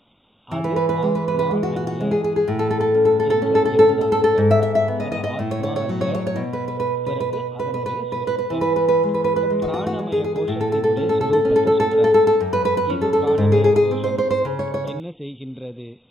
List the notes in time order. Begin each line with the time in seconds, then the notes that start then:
0.51 E3
0.64 B4
0.76 B4
0.89 B4
1.02 G#3
1.15 B4
1.28 B4
1.39 B4
1.51 G#3
1.63 F#4
1.76 F#4
1.87 F#4
2.01 G#3
2.11 G#4
2.24 G#4
2.36 G#4
2.48 A2
2.59 A4
2.71 A4
2.81 A4
2.94 C#4
3.05 A4
3.20 A4
3.30 A4
3.42 C#4
3.55 A4
3.65 A4
3.79 A4
3.89 C#4
4.01 A4
4.12 A4
4.24 A4
4.38 G#2
4.51 E5
4.63 E5
4.75 E5
4.88 B3
5.00 D#5
5.12 D#5
5.24 D#5
5.39 A2
5.51 C#5
5.63 C#5
5.76 C#5
5.89 F#3
6.01 C#5
6.15 C#5
6.27 C#5
6.36 B2
6.53 B4
6.68 B4
6.80 B4
7.07 B4
7.20 B4
7.33 B4
7.59 B4
7.74 B4
7.86 B4
8.12 B4
8.27 B4
8.39 B4
8.50 E3
8.61 B4
8.76 B4
8.88 B4
9.03 G#3
9.14 B4
9.24 B4
9.36 B4
9.50 G#3
9.62 F#4
9.74 F#4
9.87 F#4
9.99 G#3
10.12 G#4
10.24 G#4
10.36 G#4
10.48 A2
10.61 A4
10.72 A4
10.84 A4
10.97 C#4
11.09 A4
11.21 A4
11.33 A4
11.45 C#4
11.56 A4
11.67 A4
11.80 A4
11.91 C#4
12.04 A4
12.14 A4
12.27 A4
12.40 F#2
12.53 B4
12.65 B4
12.77 B4
12.90 C#4
13.01 A4
13.13 A4
13.27 A4
13.38 G#2
13.52 G#4
13.64 G#4
13.76 G#4
13.91 C4
14.04 C5
14.18 C5
14.31 C5
14.45 C#3
14.59 C#5
14.74 C#5
14.87 C#5